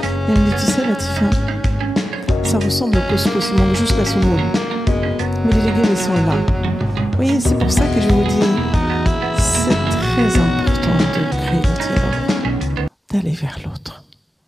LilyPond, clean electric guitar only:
\new Staff \with { instrumentName = "Clean electric guitar" } { \time 4/4 \key b \lydian \tempo 4 = 93 cis'16 r8 b16 r16 cis'16 r16 dis'16 r16 dis'16 r16 cis'16 r16 cis'16 r16 ais16 | dis'16 r8 gis16 r16 ais16 r16 cis'16 r16 cis'16 r16 ais16 r16 ais16 r16 cis'16 | b16 r8 ais16 r16 fis16 r16 gis16 r16 fis16 r16 gis16 r16 ais16 r16 fis16 | e16 r8 gis16 r16 ais16 r16 b16 r16 b16 r16 ais16 r16 ais16 r16 b16 |
b16 r8 ais16 r16 cis'16 r16 dis'16 r16 dis'16 r16 cis'16 r16 cis'16 r16 b16 | }